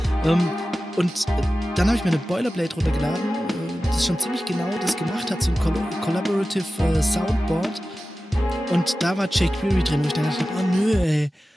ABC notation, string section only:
X:1
M:4/4
L:1/16
Q:"Swing 16ths" 1/4=87
K:Fm
V:1 name="String section"
[A,EFG]6 z [A,EFG] [A,EFG]6 z2 | [B,CDA]4- [B,CDA] z [B,CDA]2 [B,_C_GA]2 [B,CGA]6 | [A,EFG]6 z [A,EFG] [A,EFG]6 z2 | [B,CDA]4- [B,CDA] z [B,CDA]2 [B,_C_GA]2 [B,CGA]6 |]